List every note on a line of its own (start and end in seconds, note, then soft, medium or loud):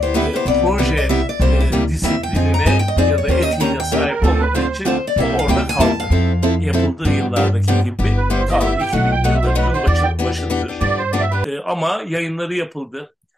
0.00 0.27 D2 medium
0.00 0.14 E4 medium
0.00 0.14 G4 medium
0.00 0.15 C5 medium
0.04 0.13 B3 medium
0.14 0.25 G3 medium
0.14 0.25 B3 loud
0.14 0.26 E4 medium
0.14 0.26 G4 loud
0.14 0.34 B4 medium
0.33 0.45 B3 soft
0.33 0.45 E4 soft
0.33 0.46 G4 medium
0.33 0.47 C5 loud
0.45 1.21 C2 medium
0.45 0.66 C3 medium
0.45 0.66 G3 medium
0.45 0.66 B3 medium
0.45 0.66 E4 medium
0.45 0.66 G4 medium
0.45 0.65 D5 loud
0.67 0.78 G4 soft
0.78 0.89 C3 medium
0.78 0.89 G3 medium
0.78 0.89 B3 medium
0.78 0.89 E4 medium
0.78 0.89 G4 loud
0.78 0.97 B4 medium
0.97 1.09 D5 medium
1.09 1.20 C3 medium
1.09 1.20 G3 medium
1.09 1.20 B3 medium
1.09 1.21 E4 medium
1.09 1.21 G4 medium
1.09 1.27 E5 loud
1.29 1.41 D5 medium
1.40 1.65 C2 medium
1.40 1.60 C3 medium
1.40 1.61 G3 medium
1.40 1.61 A#3 medium
1.40 1.61 E4 medium
1.40 1.61 G4 medium
1.40 1.59 C5 medium
1.60 1.68 E4 medium
1.70 1.98 D2 medium
1.70 1.83 C3 medium
1.70 1.83 G3 medium
1.70 1.83 A#3 medium
1.70 1.83 E4 medium
1.70 1.83 G4 medium
2.02 2.29 E2 medium
2.02 2.14 C3 medium
2.02 2.14 G3 medium
2.02 2.15 A#3 medium
2.02 2.15 E4 loud
2.02 2.15 G4 loud
2.02 2.21 E5 medium
2.23 2.35 G5 loud
2.33 2.59 F2 medium
2.33 2.54 F3 medium
2.33 2.55 C4 medium
2.33 2.55 D#4 medium
2.33 2.55 G#4 medium
2.33 2.53 G#5 medium
2.54 2.66 A#5 loud
2.65 2.92 G2 medium
2.65 2.77 F3 medium
2.65 2.77 C4 medium
2.65 2.77 D#4 medium
2.65 2.77 G#4 loud
2.65 2.77 G#5 medium
2.79 2.88 G5 medium
2.88 2.98 D#5 medium
2.96 3.23 F2 medium
2.96 3.08 F3 medium
2.96 3.08 C4 medium
2.96 3.09 D#4 loud
2.96 3.09 G#4 medium
2.96 3.16 D5 medium
3.18 3.29 C#5 medium
3.28 4.03 D#2 medium
3.28 3.48 D#3 medium
3.28 3.49 A#3 medium
3.28 3.49 C#4 medium
3.28 3.49 G4 medium
3.28 3.49 A#4 medium
3.28 3.42 C5 medium
3.42 3.51 D#5 medium
3.52 3.61 G5 medium
3.60 3.71 D#3 medium
3.60 3.71 A#3 medium
3.60 3.71 C#4 loud
3.60 3.71 G4 medium
3.60 3.71 A#4 loud
3.60 3.79 A#5 loud
3.80 4.08 G5 loud
3.91 4.02 D#3 medium
3.91 4.02 A#3 medium
3.91 4.02 C#4 medium
3.91 4.03 G4 medium
3.91 4.03 A#4 loud
4.09 4.23 A#4 medium
4.22 4.97 D2 medium
4.22 4.43 D3 medium
4.22 4.43 F3 medium
4.22 4.43 A3 medium
4.22 4.43 C4 medium
4.22 4.43 D4 medium
4.22 4.43 F4 medium
4.22 4.42 A4 medium
4.22 4.44 A4 medium
4.40 4.54 B4 loud
4.54 4.65 D3 medium
4.54 4.65 F3 medium
4.54 4.65 A3 medium
4.54 4.66 C4 medium
4.54 4.66 D4 medium
4.54 4.65 F4 medium
4.54 4.66 A4 loud
4.54 4.77 C5 medium
4.85 4.96 D3 medium
4.85 4.96 F3 medium
4.85 4.96 A3 medium
4.85 4.96 C4 medium
4.85 4.97 D4 medium
4.85 4.96 F4 loud
4.85 4.97 A4 medium
4.85 5.05 C5 medium
5.07 5.18 D5 medium
5.16 5.41 C2 medium
5.16 5.37 C3 medium
5.16 5.37 G3 medium
5.16 5.37 A#3 medium
5.16 5.38 E4 medium
5.16 5.38 G4 medium
5.20 5.37 E5 medium
5.39 5.49 F5 loud
5.47 5.74 D2 medium
5.47 5.59 C3 medium
5.47 5.59 G3 medium
5.47 5.59 A#3 loud
5.47 5.60 E4 loud
5.47 5.60 G4 loud
5.47 5.67 G5 loud
5.69 5.80 G#5 loud
5.79 6.06 E2 medium
5.79 5.91 C3 medium
5.79 5.91 G3 medium
5.79 5.91 A#3 loud
5.79 5.91 E4 loud
5.79 5.91 G4 loud
5.79 5.98 A5 loud
6.00 6.70 F5 medium
6.10 6.86 F2 medium
6.10 6.31 F3 medium
6.10 6.31 C4 medium
6.10 6.31 E4 medium
6.10 6.32 A4 medium
6.43 6.53 F3 loud
6.43 6.53 C4 medium
6.43 6.54 E4 medium
6.43 6.54 A4 loud
6.73 6.84 F3 medium
6.73 6.84 C4 loud
6.73 6.85 E4 loud
6.73 6.85 A4 loud
7.05 7.80 G2 medium
7.05 7.25 D3 medium
7.05 7.25 F3 medium
7.05 7.25 B3 medium
7.05 7.25 D4 medium
7.05 7.25 G4 medium
7.36 7.47 D3 medium
7.36 7.47 F3 medium
7.36 7.47 B3 loud
7.36 7.47 D4 loud
7.36 7.47 G4 loud
7.68 7.78 D3 loud
7.68 7.79 F3 loud
7.68 7.79 B3 loud
7.68 7.79 D4 loud
7.68 7.79 G4 loud
7.99 8.74 G1 medium
7.99 8.19 G3 medium
7.99 8.19 B3 medium
7.99 8.19 E4 medium
7.99 8.19 G4 medium
8.17 8.30 B4 medium
8.30 8.41 G3 medium
8.30 8.41 B3 medium
8.30 8.41 E4 loud
8.30 8.41 G4 medium
8.30 8.49 C5 medium
8.49 8.60 B3 soft
8.49 8.60 E4 soft
8.49 8.61 G4 medium
8.49 8.62 D#5 medium
8.61 8.72 G3 medium
8.61 8.72 B3 medium
8.61 8.73 E4 medium
8.61 8.73 G4 loud
8.61 8.80 E5 medium
8.80 8.93 B3 soft
8.80 8.93 E4 soft
8.80 8.92 G4 medium
8.80 8.93 G5 loud
8.92 9.68 B1 medium
8.92 9.13 B2 medium
8.92 9.13 F#3 medium
8.92 9.13 A3 medium
8.92 9.13 D#4 medium
8.92 9.13 F#4 medium
8.92 9.11 F#5 medium
9.12 9.24 G5 loud
9.24 9.35 B2 medium
9.24 9.35 F#3 medium
9.24 9.35 A3 medium
9.24 9.36 D#4 loud
9.24 9.36 F#4 medium
9.24 9.34 F#5 medium
9.35 9.45 E5 medium
9.43 9.55 A3 soft
9.43 9.55 D#4 soft
9.43 9.55 F#4 medium
9.43 9.56 C5 medium
9.55 9.66 B2 medium
9.55 9.67 F#3 medium
9.55 9.67 A3 medium
9.55 9.67 D#4 loud
9.55 9.67 F#4 medium
9.55 9.74 B4 medium
9.73 9.87 A3 soft
9.73 9.87 D#4 medium
9.73 9.87 F#4 medium
9.73 9.86 C5 medium
9.87 10.62 E2 medium
9.87 10.07 E3 medium
9.87 10.07 B3 medium
9.87 10.07 D4 medium
9.87 10.07 G4 medium
9.87 10.05 D5 medium
10.03 10.11 G5 loud
10.19 10.29 E3 medium
10.19 10.30 B3 medium
10.19 10.30 D4 loud
10.19 10.30 G4 loud
10.36 10.49 B3 medium
10.36 10.49 D4 medium
10.36 10.49 G4 medium
10.50 10.61 E3 medium
10.50 10.61 B3 medium
10.50 10.61 D4 loud
10.50 10.61 G4 loud
10.68 10.80 B3 soft
10.68 10.80 D4 medium
10.68 10.81 G4 medium
10.80 11.44 G2 medium
10.80 11.01 D3 medium
10.80 11.01 F3 medium
10.80 11.01 B3 medium
10.80 11.01 D4 medium
10.80 11.01 G4 medium
10.80 10.99 D5 medium
10.98 11.11 C5 medium
11.12 11.24 D3 medium
11.12 11.24 F3 medium
11.12 11.24 B3 medium
11.12 11.24 D4 medium
11.12 11.24 G4 loud
11.12 11.22 D5 medium
11.20 11.32 E5 medium
11.31 11.43 B3 soft
11.31 11.44 D4 medium
11.31 11.44 G4 medium
11.31 11.44 B4 medium